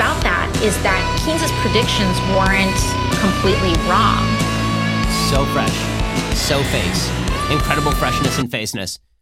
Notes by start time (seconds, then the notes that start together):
Already playing: E1 E2 G3 B3 E4
0.21 E1 G3, kick
0.53 E1 B3, snare, open hi-hat
0.85 C#1 E4 B4
1.16 B0 B1 F#2 B2, kick, open hi-hat
1.49 B2
1.81 B0 F#3, snare, open hi-hat
2.14 B0 B2
2.46 B0 B4, kick, open hi-hat
2.78 B0 B2, kick
3.09 B0 F#3 D5, snare, open hi-hat
3.41 B0 C#4 C#5
3.74 A1 A2 E3 A3, kick, open hi-hat
4.07 C#4
4.39 A1 E4, snare, open hi-hat
4.71 A1 C#4
5.03 A1 A4, kick, open hi-hat
5.35 A1 C#4, kick
5.67 A1 E4, snare, open hi-hat
5.99 A1 A4, kick
6.17 snare
6.30 B0 B1 F#2 B2, kick, crash
6.62 B0 F#2, open hi-hat
6.94 B1 F#2 B2, snare, open hi-hat
7.27 D#1 B1 F#2 B2 F#3 D5, kick, open hi-hat
7.60 E1 E2 B2 E3, kick, open hi-hat
7.92 E1 B3, kick, open hi-hat
8.23 A1 E2 B2 E3 G3 E5, snare, open hi-hat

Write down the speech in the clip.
about that is that Keynes's predictions weren't completely wrong. So fresh, so face, incredible freshness and faceness.